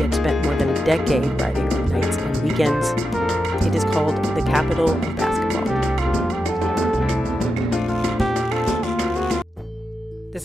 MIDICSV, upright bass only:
0, 0, Header, 1, 2, 480
1, 0, Start_track
1, 0, Key_signature, -1, "major"
1, 0, Tempo, 316790
1, 182, Time_signature, 4, 2, 24, 8
1, 14273, End_track
2, 0, Start_track
2, 0, Title_t, "Upright bass"
2, 0, Program_c, 0, 32
2, 0, Note_on_c, 0, 37, 77
2, 817, Note_off_c, 0, 37, 0
2, 903, Note_on_c, 0, 41, 85
2, 1573, Note_off_c, 0, 41, 0
2, 1628, Note_on_c, 0, 36, 78
2, 2742, Note_off_c, 0, 36, 0
2, 2821, Note_on_c, 0, 41, 89
2, 3269, Note_off_c, 0, 41, 0
2, 3302, Note_on_c, 0, 35, 55
2, 3526, Note_off_c, 0, 35, 0
2, 3538, Note_on_c, 0, 34, 79
2, 4657, Note_off_c, 0, 34, 0
2, 4737, Note_on_c, 0, 41, 79
2, 5410, Note_off_c, 0, 41, 0
2, 5458, Note_on_c, 0, 43, 75
2, 6577, Note_off_c, 0, 43, 0
2, 6655, Note_on_c, 0, 36, 92
2, 7106, Note_off_c, 0, 36, 0
2, 7134, Note_on_c, 0, 40, 64
2, 7362, Note_off_c, 0, 40, 0
2, 7374, Note_on_c, 0, 41, 73
2, 8495, Note_off_c, 0, 41, 0
2, 8579, Note_on_c, 0, 36, 85
2, 9251, Note_off_c, 0, 36, 0
2, 9299, Note_on_c, 0, 41, 84
2, 10416, Note_off_c, 0, 41, 0
2, 10502, Note_on_c, 0, 36, 85
2, 10949, Note_off_c, 0, 36, 0
2, 10974, Note_on_c, 0, 36, 55
2, 11201, Note_off_c, 0, 36, 0
2, 11213, Note_on_c, 0, 34, 82
2, 12333, Note_off_c, 0, 34, 0
2, 12416, Note_on_c, 0, 46, 91
2, 13088, Note_off_c, 0, 46, 0
2, 13138, Note_on_c, 0, 38, 85
2, 14253, Note_off_c, 0, 38, 0
2, 14273, End_track
0, 0, End_of_file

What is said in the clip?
had spent more than a decade writing on nights and weekends. It is called The Capital of Basketball. This